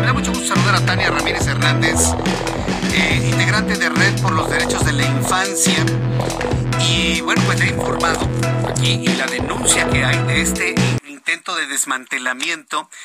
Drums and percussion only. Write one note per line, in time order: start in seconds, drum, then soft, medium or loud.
0.34 closed hi-hat medium
0.56 snare loud
0.66 closed hi-hat soft
0.77 closed hi-hat medium
0.88 finger snap medium
1.19 open hi-hat loud
1.41 kick loud
1.62 finger snap medium
1.62 closed hi-hat medium
2.04 open hi-hat medium
2.26 finger snap medium
2.26 snare loud
2.37 closed hi-hat soft
2.47 finger snap medium
2.47 closed hi-hat medium
2.58 kick medium
2.68 snare medium
2.82 snare medium
2.90 kick medium
2.90 open hi-hat loud
2.97 snare loud
3.11 kick loud
3.11 crash medium
3.32 finger snap soft
3.32 closed hi-hat medium
3.75 closed hi-hat medium
3.96 snare loud
4.07 closed hi-hat soft
4.17 closed hi-hat medium
4.28 finger snap medium
4.60 open hi-hat loud
4.81 kick loud
5.02 finger snap medium
5.02 closed hi-hat medium
5.45 closed hi-hat medium
5.66 snare loud
5.77 closed hi-hat soft
5.87 finger snap medium
5.87 closed hi-hat medium
6.30 open hi-hat medium
6.41 finger snap soft
6.51 kick loud
6.73 finger snap medium
6.73 closed hi-hat medium
7.15 closed hi-hat medium
7.36 snare loud
7.47 closed hi-hat soft
7.58 closed hi-hat medium
7.69 finger snap medium
8.00 open hi-hat medium
8.21 kick loud
8.43 finger snap medium
8.43 closed hi-hat medium
8.85 closed hi-hat medium
9.07 finger snap medium
9.07 snare loud
9.17 closed hi-hat soft
9.28 finger snap medium
9.28 closed hi-hat medium
9.39 kick medium
9.70 open hi-hat medium
9.81 finger snap medium
9.92 kick loud
10.13 finger snap medium
10.13 closed hi-hat medium
10.56 closed hi-hat medium
10.77 snare loud
10.88 closed hi-hat soft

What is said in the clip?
Me da mucho gusto saludar a Tania Ramírez Hernández, eh, integrante de Red por los Derechos de la Infancia. Y bueno, pues le he informado aquí y la denuncia que hay de este intento de desmantelamiento